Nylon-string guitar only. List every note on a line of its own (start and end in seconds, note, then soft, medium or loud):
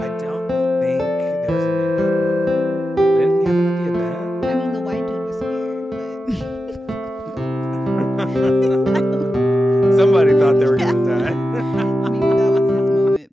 0.00 1.47 F3 soft
0.00 0.80 A3 soft
0.49 1.30 C4 soft
1.00 1.50 A4 soft
1.48 3.41 E3 soft
1.98 2.77 G3 soft
2.47 3.26 C4 soft
2.97 3.46 G4 soft
3.46 5.37 F3 soft
3.94 4.72 A3 soft
4.43 5.21 C4 soft
4.92 5.71 A3 soft
5.41 6.21 C4 soft
5.92 6.70 A3 soft
6.41 7.18 C4 soft
6.89 7.37 A3 soft
7.37 9.31 C3 medium
7.86 8.66 G3 soft
8.36 9.15 C4 soft
8.86 9.35 G3 soft
9.34 11.22 B2 medium
9.83 10.59 G3 soft
10.29 11.06 D4 soft
10.77 11.26 G3 soft
11.24 13.12 C3 medium
11.73 12.50 G3 soft
12.22 12.98 E4 soft
12.69 13.16 G3 soft